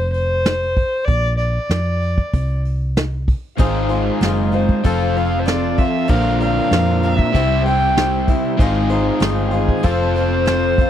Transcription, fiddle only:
0, 0, Header, 1, 2, 480
1, 0, Start_track
1, 0, Tempo, 626305
1, 826, Time_signature, 4, 2, 24, 8
1, 8350, End_track
2, 0, Start_track
2, 0, Title_t, "Fiddle"
2, 0, Program_c, 0, 110
2, 0, Note_on_c, 0, 72, 86
2, 86, Note_off_c, 0, 72, 0
2, 99, Note_on_c, 0, 72, 107
2, 808, Note_on_c, 0, 74, 120
2, 820, Note_off_c, 0, 72, 0
2, 1048, Note_off_c, 0, 74, 0
2, 1052, Note_on_c, 0, 74, 89
2, 1989, Note_off_c, 0, 74, 0
2, 3474, Note_on_c, 0, 72, 76
2, 3962, Note_on_c, 0, 77, 84
2, 3973, Note_off_c, 0, 72, 0
2, 4137, Note_on_c, 0, 72, 65
2, 4149, Note_off_c, 0, 77, 0
2, 4189, Note_on_c, 0, 74, 89
2, 4201, Note_off_c, 0, 72, 0
2, 4433, Note_on_c, 0, 76, 92
2, 4445, Note_off_c, 0, 74, 0
2, 4665, Note_on_c, 0, 77, 107
2, 4676, Note_off_c, 0, 76, 0
2, 4906, Note_off_c, 0, 77, 0
2, 4911, Note_on_c, 0, 77, 98
2, 5403, Note_on_c, 0, 76, 96
2, 5415, Note_off_c, 0, 77, 0
2, 5868, Note_off_c, 0, 76, 0
2, 5873, Note_on_c, 0, 79, 107
2, 6318, Note_off_c, 0, 79, 0
2, 7245, Note_on_c, 0, 67, 60
2, 7299, Note_on_c, 0, 68, 78
2, 7310, Note_off_c, 0, 67, 0
2, 7540, Note_on_c, 0, 72, 91
2, 7552, Note_off_c, 0, 68, 0
2, 7781, Note_off_c, 0, 72, 0
2, 7785, Note_on_c, 0, 72, 110
2, 8350, Note_off_c, 0, 72, 0
2, 8350, End_track
0, 0, End_of_file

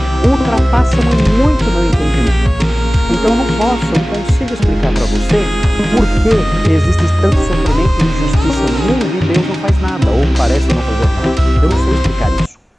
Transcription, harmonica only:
0, 0, Header, 1, 2, 480
1, 0, Start_track
1, 0, Key_signature, -4, "minor"
1, 0, Tempo, 674157
1, 1371, Time_signature, 4, 2, 24, 8
1, 8869, End_track
2, 0, Start_track
2, 0, Title_t, "Harmonica"
2, 0, Program_c, 0, 22
2, 0, Note_on_c, 0, 67, 105
2, 425, Note_on_c, 0, 76, 109
2, 435, Note_off_c, 0, 67, 0
2, 655, Note_off_c, 0, 76, 0
2, 659, Note_on_c, 0, 73, 96
2, 796, Note_on_c, 0, 72, 111
2, 807, Note_off_c, 0, 73, 0
2, 1135, Note_off_c, 0, 72, 0
2, 1143, Note_on_c, 0, 70, 93
2, 1361, Note_off_c, 0, 70, 0
2, 1378, Note_on_c, 0, 68, 110
2, 1635, Note_off_c, 0, 68, 0
2, 1635, Note_on_c, 0, 67, 110
2, 1760, Note_on_c, 0, 73, 93
2, 1771, Note_off_c, 0, 67, 0
2, 1869, Note_on_c, 0, 70, 104
2, 1879, Note_off_c, 0, 73, 0
2, 3060, Note_off_c, 0, 70, 0
2, 3780, Note_on_c, 0, 68, 104
2, 4257, Note_on_c, 0, 77, 114
2, 4268, Note_off_c, 0, 68, 0
2, 4497, Note_on_c, 0, 75, 115
2, 4507, Note_off_c, 0, 77, 0
2, 5218, Note_on_c, 0, 73, 107
2, 5228, Note_off_c, 0, 75, 0
2, 5454, Note_off_c, 0, 73, 0
2, 5466, Note_on_c, 0, 72, 112
2, 5910, Note_off_c, 0, 72, 0
2, 5947, Note_on_c, 0, 70, 96
2, 6282, Note_off_c, 0, 70, 0
2, 6282, Note_on_c, 0, 68, 96
2, 6391, Note_off_c, 0, 68, 0
2, 7615, Note_on_c, 0, 67, 98
2, 8064, Note_off_c, 0, 67, 0
2, 8095, Note_on_c, 0, 76, 110
2, 8317, Note_off_c, 0, 76, 0
2, 8346, Note_on_c, 0, 72, 115
2, 8869, Note_off_c, 0, 72, 0
2, 8869, End_track
0, 0, End_of_file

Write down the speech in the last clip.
ultrapassam em muito meu entendimento. Então eu não posso, eu não consigo explicar para você por que existe tanto sofrimento e injustiça no mundo e Deus não faz nada, ou parece não fazer nada. Eu não sei explicar isso.